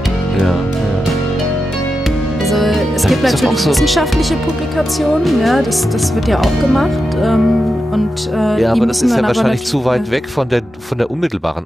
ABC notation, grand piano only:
X:1
M:6/8
L:1/8
Q:3/8=52
K:Ebm
V:1 name="Grand piano"
G, D _F D G, D | ^D, =B, ^D ^F D F | E, B, G B, E, B, | [E,,B,,G,B,EB]6- |
[E,,B,,G,B,EB]6 |]